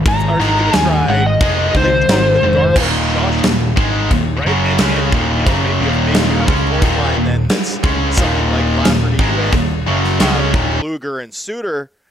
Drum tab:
CC |x---x---x---x---|x---x---x---x---|x---x---x---x---|x---x---x---x---|
SD |--o-o-------o---|----o-------o---|----o-------o---|----o------oo---|
BD |o-------o-o-----|o-----o-o-----o-|o-----o-o-----o-|o-----o-o-----o-|